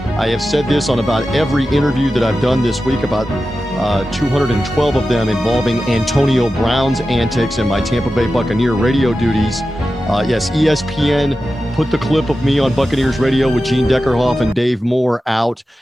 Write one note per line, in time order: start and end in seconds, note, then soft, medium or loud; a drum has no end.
0.00 3.29 F#3 medium
0.00 0.42 G#4 medium
0.00 0.42 G#5 medium
0.04 3.31 G#1 medium
0.04 0.14 G#1 loud
0.04 0.18 G#2 loud
0.04 0.35 F#3 medium
0.04 0.25 F#3 loud
0.04 0.86 G#3 loud
0.04 3.29 B3 medium
0.04 0.35 D#4 loud
0.04 0.25 D#4 medium
0.04 3.29 G#4 loud
0.04 0.84 G#4 loud
0.04 6.54 D#5 medium
0.04 0.86 G#5 loud
0.04 taiko loud
0.26 0.38 G#2 medium
0.46 0.54 G#1 medium
0.46 0.55 F#3 medium
0.46 0.58 G#3 medium
0.46 0.55 D#4 medium
0.66 0.74 G#1 loud
0.66 0.79 G#2 loud
0.66 0.86 F#3 loud
0.66 0.86 D#4 loud
0.66 taiko medium
0.86 0.94 G#1 medium
0.86 0.95 E3 medium
0.86 0.99 G#3 medium
0.86 1.66 C#4 loud
0.86 0.96 C#4 medium
0.86 1.66 C#5 loud
0.86 1.66 C#6 loud
1.07 1.19 G#2 medium
1.27 1.35 G#1 loud
1.27 1.40 G#2 loud
1.27 1.46 F#3 loud
1.27 1.46 D#4 loud
1.27 3.67 G#4 medium
1.27 3.67 G#5 medium
1.27 taiko medium
1.47 1.55 G#1 medium
1.47 1.60 G#2 medium
1.47 1.56 E3 medium
1.47 1.57 C#4 medium
1.66 1.75 G#1 loud
1.66 1.80 G#2 loud
1.66 1.97 F#3 medium
1.66 1.87 F#3 loud
1.66 3.26 B3 medium
1.66 1.97 D#4 medium
1.66 1.87 D#4 loud
1.66 3.29 B4 loud
1.66 3.30 B5 loud
1.66 taiko medium
1.88 1.96 G#1 medium
1.88 1.97 E3 medium
1.88 2.01 G#3 medium
1.88 1.97 C#4 medium
2.09 2.21 G#3 medium
2.28 2.36 G#1 loud
2.28 2.41 G#2 loud
2.28 2.47 F#3 medium
2.28 2.47 D#4 loud
2.48 2.57 G#1 medium
2.48 2.57 E3 medium
2.48 2.61 G#3 medium
2.48 2.57 C#4 medium
2.48 taiko low medium
2.69 2.77 G#1 medium
2.69 2.81 G#2 medium
2.69 2.77 F#3 medium
2.69 2.77 D#4 medium
2.69 taiko low medium
2.89 2.97 G#1 loud
2.89 3.02 G#2 loud
2.89 3.08 F#3 loud
2.89 3.08 D#4 loud
2.89 taiko loud
3.10 3.22 G#3 medium
3.29 6.55 F#1 medium
3.29 3.38 F#1 loud
3.29 3.42 F#2 loud
3.29 3.49 F#3 loud
3.29 6.50 F#3 medium
3.29 3.60 F#3 medium
3.29 4.09 A#3 loud
3.29 6.54 A#3 loud
3.29 3.48 D#4 loud
3.29 3.60 D#4 loud
3.29 6.54 F#4 loud
3.29 4.11 A#4 loud
3.29 4.09 A#5 loud
3.29 taiko loud
3.51 3.63 F#2 medium
3.70 3.79 F#1 medium
3.70 3.78 F#3 medium
3.70 3.83 F#3 medium
3.70 3.78 D#4 medium
3.90 3.99 F#1 loud
3.90 4.03 F#2 loud
3.90 4.09 F#3 loud
3.90 4.10 D#4 loud
3.90 taiko medium
4.11 4.20 F#1 medium
4.11 4.19 E3 medium
4.11 4.23 F#3 medium
4.11 4.19 C#4 medium
4.11 4.92 F#4 loud
4.11 4.90 F#5 loud
4.11 4.90 F#6 loud
4.32 4.44 F#2 medium
4.51 4.60 F#1 loud
4.51 4.64 F#2 loud
4.51 4.70 F#3 loud
4.51 4.70 D#4 medium
4.51 taiko medium
4.72 4.80 F#1 medium
4.72 4.84 F#2 medium
4.72 4.80 E3 medium
4.72 4.80 C#4 medium
4.91 5.00 F#1 loud
4.91 5.04 F#2 loud
4.91 5.11 F#3 medium
4.91 5.22 F#3 medium
4.91 6.54 D#4 loud
4.91 5.22 D#4 loud
4.91 5.11 D#4 medium
4.91 6.54 D#5 loud
4.91 6.54 D#6 loud
4.91 taiko loud
5.12 5.20 F#1 medium
5.12 5.21 E3 medium
5.12 5.24 F#3 medium
5.12 5.21 C#4 medium
5.32 5.44 F#3 medium
5.32 7.72 C#6 medium
5.52 5.61 F#1 loud
5.52 5.65 F#2 loud
5.52 5.72 F#3 loud
5.52 5.72 D#4 loud
5.73 5.81 F#1 medium
5.73 5.82 E3 medium
5.73 5.85 F#3 medium
5.73 5.81 C#4 loud
5.73 taiko low medium
5.93 6.01 F#1 medium
5.93 6.05 F#2 medium
5.93 6.02 F#3 medium
5.93 6.02 D#4 medium
5.93 taiko low medium
6.13 6.22 F#1 loud
6.13 6.26 F#2 loud
6.13 6.33 F#3 loud
6.13 6.33 D#4 loud
6.13 taiko medium
6.33 6.46 F#3 medium
6.53 9.80 E1 loud
6.53 6.62 E1 loud
6.53 6.66 E2 loud
6.53 9.79 E3 medium
6.53 7.33 G#3 loud
6.53 6.73 B3 loud
6.53 6.84 B3 loud
6.53 9.79 B3 loud
6.53 6.73 E4 loud
6.53 6.84 E4 medium
6.53 7.33 G#4 loud
6.53 9.79 G#4 medium
6.53 9.78 E5 medium
6.53 7.35 G#5 loud
6.53 taiko loud
6.74 6.86 E2 medium
6.94 7.03 E1 medium
6.94 7.06 E3 medium
6.94 7.03 B3 medium
6.94 7.04 E4 medium
7.15 7.23 E1 loud
7.15 7.27 E2 loud
7.15 7.34 B3 loud
7.15 7.34 E4 loud
7.15 taiko medium
7.34 7.43 E1 medium
7.34 7.47 E3 medium
7.34 7.43 A#3 medium
7.34 8.16 C#4 loud
7.34 7.43 D#4 medium
7.34 8.16 C#5 loud
7.34 8.15 C#6 loud
7.55 7.67 E2 medium
7.75 7.83 E1 loud
7.75 7.87 E2 loud
7.75 7.95 B3 medium
7.75 7.95 E4 loud
7.75 taiko medium
7.96 8.04 E1 medium
7.96 8.08 E2 medium
7.96 8.05 A#3 medium
7.96 8.05 D#4 medium
8.16 8.24 E1 loud
8.16 8.28 E2 loud
8.16 8.96 B3 medium
8.16 8.35 B3 loud
8.16 8.46 B3 medium
8.16 8.46 E4 medium
8.16 8.35 E4 loud
8.16 8.97 B4 medium
8.16 8.97 B5 loud
8.16 taiko medium
8.36 8.44 E1 medium
8.36 8.48 E3 medium
8.36 8.45 A#3 medium
8.36 8.45 D#4 medium
8.56 8.69 E3 medium
8.77 8.85 E1 loud
8.77 8.89 E2 loud
8.77 8.96 B3 loud
8.77 8.96 E4 loud
8.97 9.05 E1 medium
8.97 9.09 E3 medium
8.97 9.78 G#3 loud
8.97 9.06 A#3 medium
8.97 9.06 D#4 medium
8.97 9.78 G#4 loud
8.97 9.79 G#5 loud
8.97 taiko low medium
9.17 9.25 E1 medium
9.17 9.29 E2 medium
9.17 9.26 B3 medium
9.17 9.26 E4 medium
9.17 taiko low medium
9.37 9.45 E1 loud
9.37 9.49 E2 loud
9.37 9.57 B3 loud
9.37 9.57 E4 medium
9.37 taiko loud
9.57 9.70 E3 medium
9.78 9.86 F#1 medium
9.78 11.42 F#1 medium
9.78 9.90 F#2 loud
9.78 10.58 F#3 medium
9.78 11.41 F#3 loud
9.78 10.08 A#3 medium
9.78 13.03 A#3 medium
9.78 9.98 A#3 medium
9.78 10.08 C#4 loud
9.78 9.98 C#4 loud
9.78 10.58 F#4 medium
9.78 11.41 A#4 medium
9.78 11.41 C#5 medium
9.78 10.58 F#5 loud
9.78 taiko loud
9.78 cymbal swell medium
9.98 10.11 F#2 medium
10.18 10.26 F#1 medium
10.18 10.31 F#3 medium
10.18 10.27 A#3 medium
10.18 10.27 C#4 medium
10.39 10.47 F#1 loud
10.39 10.51 F#2 loud
10.39 10.58 A#3 medium
10.39 10.58 C#4 medium
10.39 taiko medium
10.59 10.67 F#1 medium
10.59 10.72 F#3 medium
10.59 10.68 G#3 medium
10.59 11.39 A#3 medium
10.59 10.68 B3 medium
10.59 11.39 A#4 loud
10.59 11.39 A#5 loud
10.80 10.92 F#2 medium
10.80 taiko rim soft
10.99 11.08 F#1 medium
10.99 11.12 F#2 loud
10.99 11.19 A#3 medium
10.99 11.19 C#4 medium
10.99 12.98 F#6 medium
10.99 taiko medium
11.20 11.29 F#1 medium
11.20 11.32 F#2 medium
11.20 11.29 G#3 medium
11.20 11.29 B3 medium
11.40 11.49 A#1 medium
11.40 13.03 A#1 medium
11.40 11.53 A#2 loud
11.40 13.03 F3 loud
11.40 11.70 G#3 medium
11.40 11.60 G#3 medium
11.40 12.60 A#3 medium
11.40 11.70 D4 medium
11.40 11.60 D4 medium
11.40 13.03 G#4 medium
11.40 12.60 A#4 loud
11.40 13.03 D5 loud
11.40 12.60 A#5 loud
11.40 taiko medium
11.61 11.69 A#1 medium
11.61 11.70 G3 medium
11.61 11.73 A#3 medium
11.61 11.70 C4 medium
11.81 11.93 A#3 medium
12.01 12.09 A#1 loud
12.01 12.13 A#2 loud
12.01 12.20 G#3 medium
12.01 12.20 D4 medium
12.22 12.30 A#1 medium
12.22 12.30 G3 medium
12.22 12.34 A#3 medium
12.22 12.30 C4 medium
12.22 taiko high medium
12.42 12.50 A#1 medium
12.42 12.54 A#2 medium
12.42 12.51 G#3 medium
12.42 12.51 D4 medium
12.42 taiko low-mid medium
12.62 12.71 A#1 medium
12.62 12.75 A#2 loud
12.62 12.82 G#3 medium
12.62 12.82 D4 loud
12.62 taiko mid loud
12.83 12.95 A#3 medium
12.83 taiko low loud
13.03 14.53 D#1 medium
13.03 13.15 D#2 loud
13.03 13.11 D#2 loud
13.03 13.22 D#3 loud
13.03 14.53 D#3 medium
13.03 14.53 A#3 loud
13.03 14.53 D#4 medium
13.03 14.21 G4 loud
13.03 13.40 D#5 medium
13.03 14.53 D#5 loud
13.03 14.53 G5 medium
13.03 14.21 G6 loud
13.03 14.53 G6 medium
13.03 taiko loud
13.03 impact medium
13.23 13.35 D#3 medium
13.43 13.51 D#2 medium
13.43 13.56 D#3 medium
13.43 13.52 A#3 medium
13.43 13.83 G5 medium
13.64 13.72 D#2 medium
13.64 13.76 D#3 medium
13.64 13.73 G3 medium
13.83 13.96 D#2 loud
13.83 13.92 D#2 loud
13.83 13.92 D#2 medium
13.83 14.03 D#3 loud
13.83 14.53 D#5 loud
13.83 taiko medium
14.04 14.12 D#2 medium
14.04 14.16 D#2 medium
14.04 14.13 G3 medium
14.04 taiko rim soft
14.24 14.32 D#2 medium
14.24 14.33 D#2 medium
14.24 14.37 D#3 medium
14.24 14.33 A#3 medium
14.24 14.53 D#4 loud
14.24 14.53 D#6 medium
14.44 14.53 D#2 loud
14.44 14.53 D#3 medium
14.44 taiko medium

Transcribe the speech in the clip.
I have said this on about every interview that I've done this week about uh, 212 of them involving Antonio Brown's antics and my Tampa Bay Buccaneer radio duties. Uh, yes, ESPN put the clip of me on Buccaneers radio with Gene Deckerhoff and Dave Moore out.